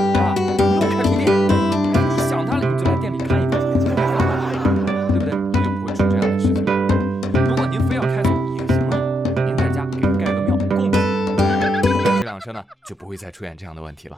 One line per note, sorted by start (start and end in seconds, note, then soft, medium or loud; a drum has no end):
0.00 0.58 G2 medium
0.00 0.20 C4 medium
0.00 0.58 D4 medium
0.00 0.69 E4 medium
0.00 0.36 G4 medium
0.00 0.57 D5 medium
0.14 1.27 B4 medium
0.14 djembe slap medium
0.14 djembe bass medium
0.25 djembe tone medium
0.36 0.58 F#4 medium
0.48 djembe slap medium
0.59 1.26 G2 medium
0.59 0.81 G4 loud
0.59 djembe slap soft
0.59 djembe bass medium
0.71 djembe tone medium
0.81 1.05 E4 medium
0.81 2.14 A4 medium
0.81 djembe slap medium
1.04 1.28 D4 medium
1.04 djembe bass medium
1.16 djembe slap soft
1.16 djembe tone soft
1.27 2.00 G2 medium
1.27 1.49 G4 medium
1.27 2.01 B4 medium
1.49 1.73 E4 medium
1.49 2.68 C5 medium
1.49 djembe slap medium
1.49 djembe bass medium
1.62 djembe slap soft
1.62 djembe tone soft
1.72 1.94 D4 medium
1.84 djembe slap soft
1.94 2.61 C3 medium
1.94 3.71 E4 medium
1.94 2.17 G4 medium
1.94 djembe bass medium
2.07 djembe tone soft
2.18 3.59 G4 medium
2.18 djembe slap medium
2.52 djembe slap soft
2.52 djembe tone soft
2.62 3.29 C3 medium
2.85 3.97 E4 medium
2.85 djembe slap medium
2.85 djembe bass medium
2.97 djembe tone soft
3.08 djembe slap soft
3.20 djembe slap medium
3.30 3.96 C3 medium
3.30 djembe slap soft
3.30 djembe bass medium
3.42 djembe tone medium
3.52 5.20 D4 medium
3.52 djembe slap medium
3.75 djembe bass medium
3.86 djembe slap soft
3.86 djembe tone medium
3.97 4.70 C3 medium
3.97 5.54 E4 medium
4.20 5.38 F#4 medium
4.20 djembe slap medium
4.20 djembe bass medium
4.31 djembe slap soft
4.31 djembe tone medium
4.54 djembe slap soft
4.65 5.31 G2 medium
4.65 djembe bass medium
4.76 djembe tone medium
4.87 5.98 D5 medium
4.87 djembe slap medium
5.09 djembe bass medium
5.20 djembe slap medium
5.20 djembe tone medium
5.32 5.98 G2 medium
5.54 6.67 B4 medium
5.54 djembe slap medium
5.54 djembe bass medium
5.66 djembe tone medium
5.77 djembe slap soft
5.88 djembe slap medium
5.99 6.66 G2 medium
5.99 djembe slap soft
5.99 djembe bass medium
6.11 djembe tone medium
6.22 7.54 A4 medium
6.22 djembe slap medium
6.44 djembe bass medium
6.56 djembe slap medium
6.56 djembe tone medium
6.67 7.39 G2 medium
6.67 7.41 B4 medium
6.89 8.08 C5 medium
6.89 djembe slap medium
6.89 djembe bass medium
7.00 djembe slap soft
7.00 djembe tone medium
7.23 djembe slap medium
7.34 8.01 C3 medium
7.34 7.57 G4 medium
7.34 djembe bass medium
7.46 djembe slap soft
7.46 djembe tone medium
7.57 8.99 G4 medium
7.57 djembe slap medium
7.68 djembe slap soft
7.80 djembe slap soft
7.80 djembe bass medium
7.91 djembe slap soft
7.91 djembe tone medium
8.02 8.68 C3 medium
8.25 9.81 E4 medium
8.25 djembe slap medium
8.25 djembe bass medium
8.36 djembe tone medium
8.59 djembe slap medium
8.69 9.35 C3 medium
8.69 djembe bass medium
8.81 djembe tone medium
8.92 10.59 D4 medium
8.92 djembe slap medium
9.03 djembe slap soft
9.25 djembe slap medium
9.25 djembe tone soft
9.37 10.08 C3 medium
9.47 djembe slap soft
9.58 10.76 F#4 medium
9.58 djembe slap medium
9.58 djembe bass medium
9.70 djembe slap soft
9.70 djembe tone soft
9.93 djembe slap soft
10.03 10.69 G2 medium
10.03 djembe bass medium
10.14 djembe tone soft
10.26 11.37 D5 medium
10.26 djembe slap medium
10.48 djembe bass medium
10.60 djembe slap soft
10.60 djembe tone soft
10.70 11.37 G2 medium
10.93 11.38 A4 medium
10.93 12.05 B4 medium
10.93 djembe slap medium
10.93 djembe bass medium
11.04 djembe tone soft
11.16 djembe slap soft
11.27 djembe slap medium
11.38 12.04 G2 medium
11.38 11.83 G4 medium
11.38 djembe slap soft
11.38 djembe bass medium
11.50 djembe tone soft
11.60 12.22 A4 medium
11.60 djembe slap medium
11.83 12.04 B4 medium
11.83 djembe bass medium
11.95 djembe slap soft
11.95 djembe tone soft
12.05 12.22 G2 medium
12.05 12.22 B4 medium